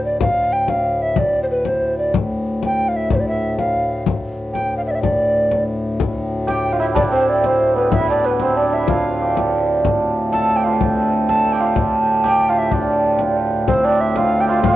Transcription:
0.00 2.14 D2 medium
0.00 2.13 A2 medium
0.05 0.20 D5 medium
0.21 0.54 F5 medium
0.21 frame drum medium
0.53 0.71 G5 medium
0.68 1.03 F5 medium
0.68 frame drum medium
1.02 1.20 E5 medium
1.16 1.42 D5 medium
1.16 frame drum medium
1.33 frame drum soft
1.42 1.46 C5 medium
1.51 1.67 B4 medium
1.65 1.98 C5 medium
1.65 frame drum medium
1.81 frame drum soft
1.98 2.13 D5 medium
2.14 5.99 D2 medium
2.14 5.99 A2 medium
2.14 frame drum medium
2.63 2.90 G5 medium
2.63 frame drum medium
2.79 frame drum soft
2.88 2.98 F5 medium
2.96 3.11 E5 medium
3.10 3.17 D5 medium
3.10 frame drum medium
3.15 3.21 C5 medium
3.20 3.27 D5 medium
3.28 3.57 E5 medium
3.58 4.03 F5 medium
3.58 frame drum medium
3.74 frame drum soft
4.06 frame drum medium
4.53 4.76 G5 medium
4.53 frame drum soft
4.71 frame drum soft
4.77 4.81 F5 medium
4.86 4.92 E5 medium
4.91 4.96 D5 medium
4.95 5.02 E5 medium
5.02 5.63 D5 medium
5.02 frame drum medium
5.51 frame drum medium
6.00 9.84 D2 medium
6.00 9.83 A2 medium
6.00 frame drum medium
6.47 9.20 G4 medium
6.47 6.74 G5 medium
6.47 frame drum medium
6.64 frame drum soft
6.73 6.86 F4 medium
6.73 6.79 F5 medium
6.80 7.92 E4 medium
6.80 6.86 E5 medium
6.95 8.09 D4 medium
6.95 7.02 D5 medium
6.95 frame drum medium
7.12 7.44 C4 medium
7.12 7.31 C5 medium
7.29 7.47 D5 medium
7.44 7.82 C4 medium
7.44 7.76 C5 medium
7.44 frame drum medium
7.61 frame drum soft
7.76 8.23 B3 medium
7.76 7.91 B4 medium
7.92 8.72 E4 medium
7.92 8.07 E5 medium
7.92 frame drum medium
8.10 8.56 D4 medium
8.10 8.27 D5 medium
8.24 8.47 B3 medium
8.24 8.41 B4 medium
8.39 12.41 C4 medium
8.39 8.58 C5 medium
8.39 frame drum medium
8.57 12.30 D4 medium
8.57 8.75 D5 medium
8.72 8.95 E4 medium
8.72 8.90 E5 medium
8.88 10.65 F4 medium
8.88 9.37 F5 medium
8.88 frame drum medium
9.20 10.57 G4 medium
9.37 frame drum medium
9.52 frame drum soft
9.85 13.65 D2 medium
9.85 13.65 A2 medium
9.85 frame drum medium
10.32 11.29 A4 medium
10.32 10.58 A5 medium
10.32 frame drum medium
10.49 frame drum soft
10.56 11.52 G4 medium
10.56 10.65 G5 medium
10.64 11.59 F4 medium
10.64 10.80 F5 medium
10.81 frame drum medium
11.29 14.22 A4 medium
11.29 11.54 A5 medium
11.29 frame drum medium
11.45 frame drum soft
11.52 12.23 G4 medium
11.52 11.62 G5 medium
11.60 12.48 F4 medium
11.60 11.76 F5 medium
11.76 frame drum medium
12.24 14.40 G4 medium
12.24 12.51 G5 medium
12.24 frame drum medium
12.40 frame drum soft
12.49 14.16 F4 medium
12.49 12.60 F5 medium
12.58 12.75 E5 medium
12.71 13.84 D4 medium
12.71 13.37 D5 medium
12.71 frame drum medium
12.87 frame drum soft
13.05 frame drum soft
13.19 frame drum medium
13.52 frame drum soft
13.66 14.76 D2 medium
13.66 14.76 A2 medium
13.66 14.76 C4 medium
13.66 13.86 C5 medium
13.66 frame drum medium
13.83 14.76 D4 medium
13.83 14.02 D5 medium
13.83 frame drum soft
14.01 14.19 E5 medium
14.16 14.48 F4 medium
14.16 14.42 F5 medium
14.16 frame drum medium
14.40 14.76 G4 medium
14.40 14.48 G5 medium
14.47 14.65 F4 medium
14.47 14.63 F5 medium
14.47 frame drum soft
14.63 14.76 F4 medium
14.63 14.76 F5 medium
14.63 frame drum medium

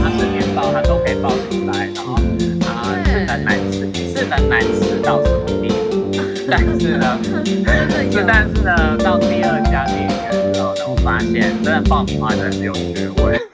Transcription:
0.00 0.25 A3 soft
0.00 0.25 A#3 soft
0.00 0.26 F4 medium
0.18 0.60 G2 medium
0.18 0.64 G4 medium
0.18 closed hi-hat medium
0.40 snare medium
0.40 closed hi-hat medium
0.62 0.73 D2 medium
0.62 0.83 D5 medium
0.62 snare soft
0.62 closed hi-hat medium
0.84 0.95 F3 medium
0.84 1.05 C5 medium
0.84 kick medium
0.84 closed hi-hat medium
1.06 1.27 G2 medium
1.06 1.29 A#4 medium
1.06 closed hi-hat medium
1.29 1.39 G4 medium
1.29 snare loud
1.29 closed hi-hat medium
1.51 1.61 G3 medium
1.51 2.13 F4 medium
1.51 closed hi-hat medium
1.61 1.82 G2 medium
1.73 closed hi-hat medium
1.95 closed hi-hat medium
2.06 2.19 C3 medium
2.16 2.38 F2 medium
2.16 2.46 A3 soft
2.16 2.47 A#3 soft
2.16 2.47 F4 medium
2.16 kick loud
2.16 closed hi-hat medium
2.39 2.60 F3 medium
2.39 closed hi-hat medium
2.61 snare loud
2.61 closed hi-hat medium
2.83 3.04 G2 medium
2.83 snare soft
2.83 closed hi-hat medium
3.05 3.26 G3 medium
3.05 kick loud
3.05 closed hi-hat medium
3.28 3.48 D2 medium
3.28 closed hi-hat medium
3.49 3.91 G2 medium
3.49 snare loud
3.49 closed hi-hat medium
3.72 closed hi-hat medium
3.94 4.14 F2 medium
3.94 closed hi-hat medium
4.15 4.26 G2 medium
4.15 snare soft
4.15 closed hi-hat medium
4.38 4.48 G2 loud
4.38 4.58 A4 medium
4.38 kick medium
4.38 closed hi-hat medium
4.59 5.01 G2 medium
4.59 6.57 A#3 soft
4.59 6.58 F4 medium
4.59 5.68 A4 medium
4.59 5.05 A#4 medium
4.59 snare soft
4.59 closed hi-hat medium
4.82 snare loud
4.82 closed hi-hat medium
5.03 5.14 D2 loud
5.03 5.26 D5 loud
5.03 closed hi-hat medium
5.25 5.36 F3 medium
5.25 5.35 C5 medium
5.25 kick loud
5.25 snare soft
5.25 closed hi-hat medium
5.47 5.69 G2 loud
5.47 5.70 A#4 medium
5.47 closed hi-hat medium
5.69 5.90 A4 medium
5.69 snare loud
5.69 closed hi-hat medium
5.91 6.02 G3 medium
5.91 6.54 G4 medium
5.91 closed hi-hat medium
6.03 6.24 G2 medium
6.13 closed hi-hat medium
6.35 closed hi-hat medium
6.47 6.59 C3 medium
6.57 6.78 F2 medium
6.57 8.74 A3 soft
6.57 8.74 A#3 soft
6.57 8.75 F4 medium
6.57 kick loud
6.57 closed hi-hat medium
6.79 7.01 F3 medium
6.79 closed hi-hat medium
7.01 snare medium
7.01 closed hi-hat medium
7.23 7.45 G2 medium
7.23 closed hi-hat medium
7.45 7.66 G3 medium
7.45 closed hi-hat medium
7.67 7.88 D2 medium
7.67 kick medium
7.67 closed hi-hat medium
7.89 8.31 G2 medium
7.89 snare loud
7.89 closed hi-hat medium
8.11 closed hi-hat medium
8.33 8.54 F2 medium
8.33 kick loud
8.33 closed hi-hat medium
8.55 8.66 G2 medium
8.55 kick medium
8.55 closed hi-hat medium
8.77 8.88 G2 medium
8.77 9.43 A3 medium
8.77 9.43 A#3 soft
8.77 9.43 F4 medium
8.77 9.01 A#4 medium
8.77 kick loud
8.77 closed hi-hat medium
8.99 9.41 G2 medium
8.99 9.45 D5 medium
8.99 closed hi-hat medium
9.21 snare medium
9.21 closed hi-hat medium
9.43 9.54 D2 medium
9.43 9.64 A3 soft
9.43 9.64 A#3 soft
9.43 9.64 F4 medium
9.43 9.66 G5 loud
9.43 closed hi-hat medium
9.64 9.76 F3 medium
9.64 9.86 F5 medium
9.64 kick loud
9.64 closed hi-hat medium
9.86 10.08 G2 medium
9.86 10.07 G5 medium
9.86 snare soft
9.86 closed hi-hat medium
10.08 10.32 F5 medium
10.08 snare loud
10.08 closed hi-hat medium
10.30 10.42 G3 medium
10.30 10.93 D5 medium
10.30 snare soft
10.30 closed hi-hat medium
10.43 10.64 G2 medium
10.54 closed hi-hat medium
10.76 closed hi-hat medium
10.86 10.99 C3 medium
10.97 11.18 F2 loud
10.97 kick loud
10.97 closed hi-hat medium
11.19 11.40 F3 medium
11.19 11.82 A3 medium
11.19 11.82 A#3 medium
11.19 11.83 F4 medium
11.19 closed hi-hat medium
11.41 snare loud
11.41 closed hi-hat medium
11.63 11.84 G2 medium
11.63 closed hi-hat medium
11.85 12.06 G3 medium
11.85 kick loud
11.85 closed hi-hat medium
12.07 12.28 D2 medium
12.07 closed hi-hat medium
12.30 12.71 G2 loud
12.30 snare loud
12.30 closed hi-hat medium
12.52 closed hi-hat medium
12.73 12.94 F2 medium
12.73 closed hi-hat medium
12.95 13.06 G2 medium
12.95 closed hi-hat medium
13.17 13.28 G2 loud
13.17 13.38 A#3 soft
13.17 13.38 F4 medium
13.17 13.38 A4 medium
13.17 13.38 D5 medium
13.17 kick loud
13.17 closed hi-hat medium

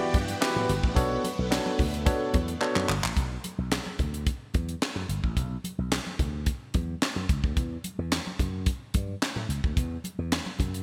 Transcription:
0.00 0.94 E3 medium
0.00 0.16 B3 medium
0.00 3.13 B3 medium
0.00 3.13 D4 medium
0.00 0.16 E4 medium
0.00 0.16 F#4 medium
0.00 0.94 F#4 medium
0.00 0.16 G4 medium
0.00 0.95 G4 medium
0.00 0.16 D5 loud
0.14 0.33 G2 medium
0.14 kick loud
0.14 closed hi-hat medium
0.14 high conga medium
0.28 closed hi-hat medium
0.41 0.71 B3 medium
0.41 0.71 E4 medium
0.41 0.71 F#4 medium
0.41 0.71 G4 medium
0.41 0.71 B4 loud
0.41 snare loud
0.41 clap medium
0.41 closed hi-hat medium
0.56 0.65 A2 medium
0.56 high conga medium
0.69 0.79 G1 medium
0.69 closed hi-hat medium
0.69 muted conga soft
0.84 0.96 A1 loud
0.84 kick medium
0.95 1.16 B1 loud
0.95 3.14 A3 medium
0.95 1.26 B3 medium
0.95 1.26 D4 medium
0.95 1.26 F#4 medium
0.95 1.26 A4 medium
0.95 1.26 C#5 medium
0.95 kick loud
0.95 closed hi-hat medium
0.95 muted conga soft
0.95 low conga medium
1.24 closed hi-hat medium
1.24 high conga medium
1.39 1.58 B1 medium
1.50 1.81 B3 medium
1.50 1.81 D4 medium
1.50 1.81 F#4 medium
1.50 1.81 A4 medium
1.50 1.81 C#5 medium
1.50 snare loud
1.50 clap medium
1.50 closed hi-hat loud
1.66 high conga medium
1.79 2.08 D2 loud
1.79 kick loud
1.79 open hi-hat medium
1.79 muted conga soft
1.79 low conga medium
1.94 closed hi-hat medium
2.05 2.36 B3 medium
2.05 2.36 D4 medium
2.05 2.36 F#4 medium
2.05 2.36 A4 medium
2.05 2.36 C#5 loud
2.05 kick loud
2.05 closed hi-hat loud
2.05 muted conga soft
2.33 2.54 E2 medium
2.33 kick medium
2.33 closed hi-hat medium
2.33 high conga medium
2.48 closed hi-hat medium
2.61 2.91 B3 medium
2.61 2.91 D4 medium
2.61 2.91 F#4 medium
2.61 2.91 A4 medium
2.61 2.92 C#5 loud
2.61 clap medium
2.61 muted conga soft
2.76 2.85 F#2 medium
2.76 clap medium
2.76 high conga medium
2.89 2.99 G1 medium
2.89 clap loud
3.03 3.13 A1 loud
3.03 clap loud
3.17 3.36 B1 loud
3.17 kick loud
3.17 closed hi-hat medium
3.17 muted conga soft
3.17 low conga medium
3.44 closed hi-hat medium
3.44 muted conga soft
3.44 high conga medium
3.58 3.78 B1 medium
3.72 snare loud
3.72 clap medium
3.72 closed hi-hat loud
3.72 muted conga soft
3.86 high conga medium
3.99 4.29 D2 medium
3.99 kick medium
3.99 closed hi-hat medium
3.99 muted conga soft
3.99 low conga medium
4.14 closed hi-hat medium
4.27 kick loud
4.27 closed hi-hat medium
4.54 4.74 E2 medium
4.54 kick medium
4.54 closed hi-hat medium
4.54 muted conga soft
4.54 high conga medium
4.69 closed hi-hat soft
4.82 snare loud
4.82 clap medium
4.82 closed hi-hat medium
4.96 5.05 F#2 medium
4.96 high conga medium
5.09 5.19 G1 medium
5.09 closed hi-hat medium
5.24 5.37 A1 medium
5.24 kick medium
5.37 5.56 B1 loud
5.37 kick loud
5.37 closed hi-hat medium
5.37 low conga medium
5.64 closed hi-hat medium
5.64 muted conga soft
5.64 high conga medium
5.79 5.98 B1 medium
5.92 snare loud
5.92 clap medium
5.92 closed hi-hat loud
5.92 muted conga soft
6.07 high conga medium
6.19 6.49 D2 medium
6.19 kick medium
6.19 closed hi-hat medium
6.19 muted conga soft
6.19 low conga medium
6.46 kick loud
6.46 closed hi-hat loud
6.74 6.94 E2 medium
6.74 kick medium
6.74 closed hi-hat medium
6.74 muted conga soft
6.74 high conga medium
7.02 snare loud
7.02 clap medium
7.02 closed hi-hat medium
7.02 muted conga soft
7.16 7.25 F#2 medium
7.16 high conga medium
7.29 7.39 C#2 medium
7.29 kick loud
7.29 closed hi-hat medium
7.29 muted conga soft
7.44 7.53 D2 medium
7.44 kick medium
7.57 7.76 E2 loud
7.57 kick loud
7.57 closed hi-hat medium
7.57 low conga medium
7.84 closed hi-hat medium
7.84 muted conga soft
7.84 high conga medium
7.99 8.18 E2 medium
8.12 snare loud
8.12 clap medium
8.12 closed hi-hat medium
8.12 muted conga soft
8.27 high conga medium
8.39 8.69 F#2 medium
8.39 kick medium
8.39 closed hi-hat medium
8.39 muted conga soft
8.39 low conga medium
8.66 kick loud
8.66 closed hi-hat medium
8.94 9.14 G2 medium
8.94 kick medium
8.94 closed hi-hat medium
8.94 muted conga soft
8.94 high conga medium
9.22 snare loud
9.22 clap medium
9.22 closed hi-hat medium
9.22 muted conga soft
9.36 9.45 A2 medium
9.36 high conga medium
9.49 9.59 C#2 medium
9.49 closed hi-hat medium
9.64 9.73 D2 medium
9.64 kick medium
9.77 9.96 E2 loud
9.77 kick loud
9.77 closed hi-hat medium
9.77 low conga medium
10.04 closed hi-hat medium
10.04 muted conga soft
10.04 high conga medium
10.19 10.38 E2 medium
10.32 snare loud
10.32 clap medium
10.32 closed hi-hat medium
10.46 high conga medium
10.59 10.83 F#2 medium
10.59 kick medium
10.59 closed hi-hat medium
10.59 low conga medium
10.74 closed hi-hat medium

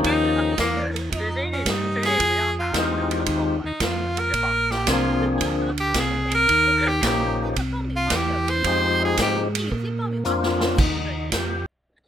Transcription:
0.00 0.56 D#2 medium
0.00 0.54 F3 medium
0.00 0.55 A#3 medium
0.00 0.55 C#4 medium
0.00 0.55 D#4 medium
0.00 0.55 G4 medium
0.04 0.55 D#4 medium
0.04 kick soft
0.04 ride medium
0.58 1.10 E2 medium
0.58 0.82 A#3 medium
0.58 kick soft
0.58 snare medium
0.58 hi-hat pedal soft
0.58 ride medium
0.96 ride soft
1.12 1.64 F2 medium
1.12 kick soft
1.12 ride medium
1.53 1.72 C#4 medium
1.65 2.18 G2 medium
1.65 kick soft
1.65 snare medium
1.65 hi-hat pedal soft
1.65 ride medium
1.70 2.05 D#4 medium
2.03 2.54 G#4 loud
2.03 snare soft
2.03 ride soft
2.20 2.72 F2 medium
2.20 kick soft
2.20 ride medium
2.59 2.79 F4 medium
2.73 3.25 E2 medium
2.73 3.57 G#3 medium
2.73 3.57 C4 medium
2.73 3.57 D#4 medium
2.73 3.57 F4 medium
2.73 3.57 G4 medium
2.73 kick soft
2.73 snare medium
2.73 hi-hat pedal medium
2.73 ride medium
2.77 3.12 D#4 medium
3.11 ride soft
3.26 3.61 D#2 medium
3.26 kick soft
3.26 ride medium
3.64 3.72 D#2 soft
3.64 3.85 D#4 medium
3.80 4.33 F2 medium
3.80 4.20 F4 medium
3.80 kick soft
3.80 snare medium
3.80 hi-hat pedal soft
3.80 ride medium
4.17 4.73 A#4 loud
4.17 ride soft
4.34 4.86 A#1 medium
4.34 kick soft
4.34 ride medium
4.71 4.91 G4 medium
4.71 snare soft
4.87 5.40 C2 medium
4.87 5.71 F3 medium
4.87 5.71 A#3 medium
4.87 5.71 C4 medium
4.87 5.71 D4 medium
4.87 5.26 F4 medium
4.87 5.71 G#4 medium
4.87 kick soft
4.87 snare medium
4.87 hi-hat pedal medium
4.87 ride medium
5.41 5.94 D2 medium
5.41 kick soft
5.41 ride medium
5.78 6.00 G4 medium
5.78 ride soft
5.94 6.47 C2 medium
5.94 kick soft
5.94 snare medium
5.94 hi-hat pedal medium
5.94 ride medium
5.99 6.34 G#4 medium
6.31 6.90 A#4 loud
6.31 ride soft
6.49 7.01 D#2 medium
6.49 kick soft
6.49 ride medium
6.88 7.04 G4 loud
7.03 7.55 A#1 medium
7.03 7.57 F3 medium
7.03 7.57 A#3 medium
7.03 7.57 C#4 medium
7.03 7.57 D#4 medium
7.03 7.57 G4 medium
7.03 7.39 G4 medium
7.03 kick soft
7.03 snare medium
7.03 hi-hat pedal medium
7.03 ride medium
7.56 8.09 C2 medium
7.56 kick soft
7.56 ride medium
7.96 8.16 F4 medium
8.10 8.63 E2 medium
8.10 kick soft
8.10 snare medium
8.10 hi-hat pedal medium
8.10 ride medium
8.15 8.51 G4 medium
8.48 9.02 C5 loud
8.48 ride soft
8.64 9.17 F2 medium
8.64 9.48 F3 medium
8.64 9.48 G#3 medium
8.64 9.48 C4 medium
8.64 9.48 D#4 medium
8.64 9.48 G4 medium
8.64 kick soft
8.64 ride medium
9.04 9.18 G#4 medium
9.17 9.70 G#2 medium
9.17 kick soft
9.17 snare medium
9.17 hi-hat pedal medium
9.17 ride medium
9.22 9.43 G4 medium
9.55 ride medium
9.72 10.24 A#2 medium
9.72 kick soft
10.25 10.77 F2 medium
10.25 10.79 F3 medium
10.25 10.79 A#3 medium
10.25 10.79 C4 medium
10.25 10.79 D4 medium
10.25 10.79 F4 medium
10.25 hi-hat pedal soft
10.43 snare medium
10.60 snare medium
10.65 10.72 C#4 medium
10.78 11.30 D#2 medium
10.78 11.30 D#4 medium
10.78 kick medium
10.78 crash medium
11.32 11.66 F2 medium
11.32 11.66 G4 medium
11.32 kick soft
11.32 snare medium
11.32 hi-hat pedal soft
11.32 ride medium

